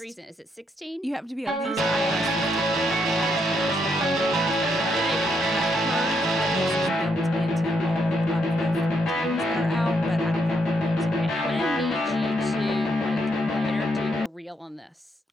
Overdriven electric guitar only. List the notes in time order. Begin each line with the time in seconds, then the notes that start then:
1.77 A2 E3 A3
1.94 A2 E3 A3
2.09 A2 E3 A3
2.25 A2 E3 A3
2.41 A2 E3 A3
2.57 A2 E3 A3
2.73 A2 E3 A3
2.88 A2 E3 A3
3.05 A2 E3 A3
3.21 A2 E3 A3
3.35 A2 E3 A3
3.52 A2 E3 A3
3.68 G2 D3 G3
3.83 G2 D3 G3
3.99 F#2 C#3 F#3
4.15 F#2 C#3 F#3
4.31 A2 E3 A3
4.47 A2 E3 A3
4.63 A2 E3 A3
4.79 A2 E3 A3
4.94 A2 E3 A3
5.10 A2 E3 A3
5.27 A2 E3 A3
5.42 A2 E3 A3
5.58 A2 E3 A3
5.74 A2 E3 A3
5.90 A2 E3 A3
6.06 A2 E3 A3
6.22 A2 E3 A3
6.38 A2 E3 A3
6.53 F#2 C#3 F#3
6.69 F#2 C#3 F#3